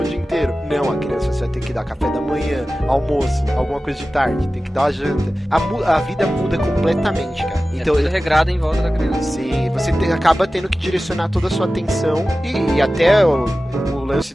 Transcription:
Already playing: D2 A#4 D5 G5
0.03 snare, hi-hat pedal
0.17 F2
0.29 D#2 G#4 B4 E5, snare
0.42 E2, brush sweep, kick
0.70 F#4 G#4 D5
0.82 D3 G#3 C#4 F#4, snare, hi-hat pedal
1.08 F#4 G#4 C#5, muted upright bass stroke
1.22 B1, brush sweep, kick
1.61 snare, hi-hat pedal
1.87 D2
2.01 D#2 A#3 D4 D#4 G4 D5 G5 A#5, brush sweep, kick
2.29 A#4 D5 G5
2.40 D2, snare, hi-hat pedal
2.67 G5, snare
2.80 A#1 G4 A#4 D#5, brush sweep, kick
3.20 C#2 F5, snare, hi-hat pedal
3.45 A4 C5 F#5, snare
3.59 D2, brush sweep, kick
3.99 snare, hi-hat pedal
4.25 D3 A3 C4 F#4
4.39 F#2, brush sweep, kick
4.78 snare, hi-hat pedal
5.03 D3 G3 B3 F#4, muted upright bass stroke, snare
5.17 G2, brush sweep, kick, snare
5.57 A2 D5 B5, kick, snare, hi-hat pedal
5.82 snare
5.95 B2 B4 G5, brush sweep, kick, snare
6.19 D3 G3 B3 G4 E5 F#5, snare, ride
6.36 A2, hi-hat pedal
6.59 D5, kick, snare
6.64 F4
6.75 G2 D3 G3 B3 F4, brush sweep, snare
6.98 E5
7.03 G4
7.12 F2 F5, kick, snare, hi-hat pedal
7.16 B4
7.39 B4 G5, snare
7.54 E2, brush sweep, kick, snare
7.93 D2, kick, snare, hi-hat pedal
8.20 snare
8.33 C2, brush sweep, kick, snare
8.71 A1 G4 D#5, kick, snare, hi-hat pedal
8.98 A#3 C4 D4 D#4, snare
9.12 A#1 A#4 G5, brush sweep, kick, snare
9.38 muted upright bass stroke
9.50 C2 A#4 F5, kick, snare, hi-hat pedal
9.77 G#4 E5, snare
9.91 E2 D3 G#3 B3 E4, brush sweep, kick, snare
10.30 D2, kick, snare, hi-hat pedal
10.56 snare
10.70 E2
10.83 snare
10.97 snare
11.09 G#2, snare, hi-hat pedal
11.35 kick, crash
11.49 A2 C3 G3 A3 E4, brush sweep, kick, snare
11.88 G2 C3 G3 A3 E4 G4 E5, kick, snare, hi-hat pedal
12.14 snare
12.26 E2 C5 G5, brush sweep, kick, snare
12.54 C3 G3 A3 E4
12.67 D2 C5 A5, kick, snare, hi-hat pedal
12.93 snare
13.06 C#2 C#3 G#3 B3 E4 E5 B5, brush sweep, kick, snare
13.33 E5 C#6
13.46 B1, kick, snare, hi-hat pedal
13.71 C#3 F#3 A#3 C#4, snare
13.85 A#1, brush sweep, kick, snare
14.13 C#3 F#3 A#3 E4

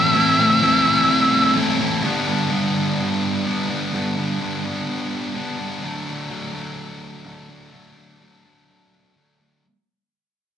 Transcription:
Already playing: A2 E3 A3 C4 E4 E5
0.15 A2 E3 A3 C4 E4
0.39 A3 C4 E4
0.61 E3 A3 C4 E4
0.86 A3 C4 E4
1.56 A2 E3 A3 C4 E4
1.80 A3 C4 E4
2.03 G2 D3 G3 B3 D4
2.27 G3 B3 D4
2.50 G2 D3 G3 B3 D4
2.74 G3 B3 D4
3.45 D3 G3 B3 D4
3.69 G3 B3 D4
3.93 G2 D3 G3 B3 D4
4.17 G3 B3 D4
4.40 G2 D3 G3 B3 D4
4.64 G3 B3 D4
5.34 D3 G3 B3 D4
5.59 G3 B3 D4
5.83 D3 F#3 A3 D4
6.07 F#3 A3 D4
6.30 D3 F#3 A3 D4
6.54 F#3 A3 D4
7.25 D3 F#3 A3 D4
7.49 F#3 A3 D4
7.73 D3 F#3 A3 D4
7.97 F#3 A3 D4
8.20 D3 F#3 A3 D4
8.45 F#3 A3 D4
9.16 D3 F#3 A3 D4
9.40 F#3 A3 D4

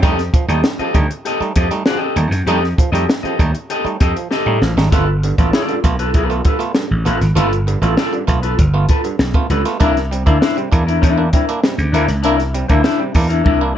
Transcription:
0.02 F2 G3 A3 D#4 G4 A4 D#5, kick, closed hi-hat
0.19 snare, closed hi-hat
0.33 F3, muted clean electric guitar stroke, kick, closed hi-hat
0.48 D#2 G3 A3 D#4 G4 A4 D#5, closed hi-hat
0.64 muted clean electric guitar stroke, snare
0.79 F3 G4 A4 D#5, muted slap bass stroke, closed hi-hat
0.94 D2 G3 A3 D#4, muted clean electric guitar stroke, kick, closed hi-hat
1.10 muted clean electric guitar stroke, closed hi-hat
1.25 G4 A4 D#5, closed hi-hat
1.40 G3 A3 D#4, muted slap bass stroke, muted clean electric guitar stroke, closed hi-hat
1.56 F2 F3 G4 A4 D#5, kick, closed hi-hat
1.71 G3 A3 D#4, muted clean electric guitar stroke, closed hi-hat
1.86 F3 F#4 G#4 D5, snare
1.98 G4 A4 D#5
2.16 D#2 G3 A3 D#4, muted clean electric guitar stroke, closed hi-hat
2.31 F#2 A3 D#4, muted clean electric guitar stroke, snare, closed hi-hat
2.46 F2 G3 A3 D#4 G4 A4 D#5, closed hi-hat
2.64 snare
2.78 F3, muted clean electric guitar stroke, kick, closed hi-hat
2.92 F2 G3 A3 D#4 G4 A4 D#5, closed hi-hat
3.08 A3 D#4, muted clean electric guitar stroke, snare
3.23 F3 G4 A4 D#5, muted slap bass stroke, closed hi-hat
3.39 D#2 G3 A3 D#4, muted clean electric guitar stroke, kick, closed hi-hat
3.54 muted clean electric guitar stroke, closed hi-hat
3.70 G4 A4 D#5, closed hi-hat
3.85 G3 A3 D#4, muted slap bass stroke, muted clean electric guitar stroke, closed hi-hat
4.00 F2 G4 A4 D#5, kick, closed hi-hat
4.16 F3, muted clean electric guitar stroke, closed hi-hat
4.31 G4 A4 D#5, snare
4.46 A2 G3 A3 D#4
4.61 A1 F3, muted clean electric guitar stroke, snare
4.77 G#1 G3 A3 D#4, muted clean electric guitar stroke, snare
4.91 G1 A3 B3 F4 A4 B4, kick, closed hi-hat
5.23 G2 D3, muted clean electric guitar stroke, closed hi-hat
5.38 A1 A3 B3 F4 A4 D5, kick, closed hi-hat
5.53 F4 A4 D5, snare
5.69 G2 D3, closed hi-hat
5.84 B1 A3 B3 F4, muted clean electric guitar stroke, kick, closed hi-hat
5.99 F4 A4 B4, closed hi-hat
6.14 B1 F4 A4 B4, kick, closed hi-hat
6.30 A3 B3 F4, muted clean electric guitar stroke, closed hi-hat
6.44 G2 D3 F4 A4 B4, kick, closed hi-hat
6.59 A3 B3 F4, muted clean electric guitar stroke, closed hi-hat
6.75 G2 D3, muted clean electric guitar stroke, snare
6.91 A1
7.05 A1 A3 B3 F4 A4 B4, closed hi-hat
7.21 G#1 B3 F4, muted clean electric guitar stroke, snare, closed hi-hat
7.35 G1 A3 B3 F4 A4 B4, closed hi-hat
7.53 closed hi-hat
7.67 G2 D3, muted clean electric guitar stroke, closed hi-hat
7.81 A1 A3 B3 F4 A4 D5, closed hi-hat
7.97 B3 F4 A4 D5, snare
8.13 G2 D3, closed hi-hat
8.27 B1 A3 B3 F4, muted clean electric guitar stroke, kick, closed hi-hat
8.43 F4 A4 B4, closed hi-hat
8.58 G1, muted clean electric guitar stroke, kick, closed hi-hat
8.74 A3 B3 F4
8.89 F4 A4 B4, kick, closed hi-hat
9.04 G2 D3, muted clean electric guitar stroke, closed hi-hat
9.19 B1, muted clean electric guitar stroke, snare
9.34 A3 B3 F4, kick, closed hi-hat
9.50 C#2 G2 D3 F4 A4 B4, closed hi-hat
9.65 A3 B3 F4, muted clean electric guitar stroke, snare, closed hi-hat
9.80 C2 A#3 D4 E4 A#4, kick, closed hi-hat
9.97 snare, closed hi-hat
10.11 C3 G3, muted clean electric guitar stroke, closed hi-hat
10.26 D2 A#3 D4 E4 C5, kick, closed hi-hat
10.41 D4 E4 C5, snare
10.57 C3 G3, closed hi-hat
10.71 E2 A#3 D4 E4, muted clean electric guitar stroke, kick, closed hi-hat
10.87 D4 E4 A#4, closed hi-hat
11.01 E2 D4 E4 A#4, kick, closed hi-hat
11.17 A#3 D4 E4, muted clean electric guitar stroke
11.33 C3 G3 D4 E4 A#4, kick, closed hi-hat
11.47 A#3 D4 E4, muted clean electric guitar stroke, closed hi-hat
11.63 C3 G3, muted clean electric guitar stroke, snare
11.78 D2, closed hi-hat
11.92 D2 A#3 D4 E4 A#4, closed hi-hat
12.08 C#2, muted clean electric guitar stroke, snare, closed hi-hat
12.23 C2 A#3 D4 E4 A#4, closed hi-hat
12.40 snare, closed hi-hat
12.53 C3 G3, muted clean electric guitar stroke, closed hi-hat
12.68 D2 A#3 D4 E4 C5, kick, closed hi-hat
12.83 D4 E4 C5, snare
13.00 C3 G3
13.13 E2 A#3 D4 E4, muted clean electric guitar stroke, kick, open hi-hat
13.29 D4 E4 A#4, closed hi-hat
13.44 C2 D4 E4 A#4, kick
13.60 A#3 D4 E4, muted clean electric guitar stroke

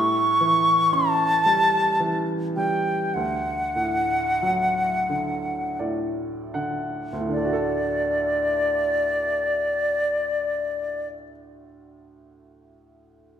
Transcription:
Already playing: A2 C#6
0.41 E3
0.92 C#4 A5
1.46 G3
2.00 E3
2.56 G3 G5
3.14 D2 F#5
3.76 A2
4.42 F#3
5.09 D3
5.79 A2 D5
6.54 D3 F#5
7.13 D2
7.20 A2
7.29 D3 D5
7.37 A3
7.45 F#4
7.53 A4

